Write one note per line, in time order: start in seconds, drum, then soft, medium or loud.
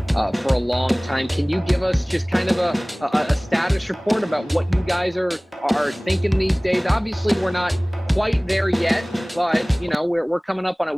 0.08 kick loud
0.08 closed hi-hat medium
0.08 darbuka tek medium
0.32 snare soft
0.32 darbuka tek soft
0.49 kick medium
0.49 closed hi-hat medium
0.72 darbuka tek medium
0.72 darbuka dum medium
0.89 snare loud
0.89 closed hi-hat medium
0.89 darbuka tek medium
1.13 darbuka tek soft
1.29 closed hi-hat medium
1.29 darbuka dum medium
1.53 darbuka tek medium
1.69 kick loud
1.69 closed hi-hat medium
1.69 darbuka tek medium
1.92 kick medium
1.92 darbuka tek soft
2.09 closed hi-hat medium
2.09 darbuka dum medium
2.32 snare soft
2.32 darbuka tek medium
2.49 snare loud
2.49 closed hi-hat medium
2.49 darbuka tek medium
2.73 snare soft
2.73 darbuka tek soft
2.89 closed hi-hat medium
3.12 snare medium
3.12 darbuka tek medium
3.29 kick medium
3.29 closed hi-hat medium
3.29 darbuka tek medium
3.53 snare soft
3.53 darbuka tek soft
3.70 kick medium
3.70 closed hi-hat medium
3.94 darbuka tek medium
4.09 snare loud
4.09 closed hi-hat medium
4.09 darbuka tek medium
4.33 darbuka tek soft
4.50 closed hi-hat medium
4.50 darbuka dum medium
4.73 kick medium
4.73 darbuka tek medium
4.89 closed hi-hat medium
4.89 darbuka tek medium
5.12 darbuka tek soft
5.31 closed hi-hat medium
5.52 darbuka tek medium
5.69 snare loud
5.69 open hi-hat medium
5.69 darbuka tek medium
5.92 closed hi-hat soft
5.92 darbuka tek soft
6.09 closed hi-hat medium
6.09 darbuka dum medium
6.32 kick medium
6.32 darbuka tek medium
6.49 kick loud
6.49 closed hi-hat medium
6.49 darbuka tek medium
6.72 snare soft
6.72 darbuka tek soft
6.89 kick medium
6.89 closed hi-hat medium
7.12 darbuka tek medium
7.12 darbuka dum soft
7.29 snare medium
7.29 closed hi-hat medium
7.29 darbuka tek medium
7.53 darbuka tek soft
7.70 closed hi-hat medium
7.70 darbuka dum medium
7.93 darbuka tek medium
8.09 kick loud
8.09 closed hi-hat medium
8.09 darbuka tek medium
8.33 kick medium
8.33 darbuka tek soft
8.49 closed hi-hat medium
8.49 darbuka dum medium
8.73 snare medium
8.73 darbuka tek medium
8.89 snare loud
8.89 closed hi-hat medium
8.89 darbuka tek medium
9.13 snare soft
9.13 darbuka tek soft
9.29 closed hi-hat medium
9.53 snare medium
9.53 darbuka tek medium
9.69 kick medium
9.69 closed hi-hat medium
9.69 darbuka tek medium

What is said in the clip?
uh, for a long time. Can you give us just kind of a, a a status report about what you guys are are thinking these days? Obviously, we're not quite there yet, but you know, we're we're coming up on it.